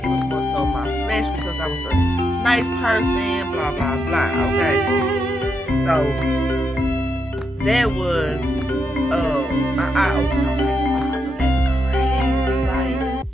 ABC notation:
X:1
M:7/8
L:1/8
Q:1/4=111
K:C
V:1 name="Violin"
g g2 f g b2 | a g a4 d | e e2 d c B d | c4 e2 z |
d c e d c2 e | c c d e g2 z | f e g f e2 g |]
V:2 name="Cello"
D6- D | F6- F | G6- G | E6 z |
D6- D- | D6- D | C6- C |]
V:3 name="Marimba"
C G D G D2 A | C F C F C2 G | B, E B, E B,2 G | C G C G C2 G |
C2 G C G C A | C2 G C G C A | C2 G C G C A |]
V:4 name="Upright bass" clef=bass
C,,6- C,, | F,,6- F,, | E,,6- E,, | C,,6- C,, |
C,,6- C,, | C,,6- C,, | C,,6- C,, |]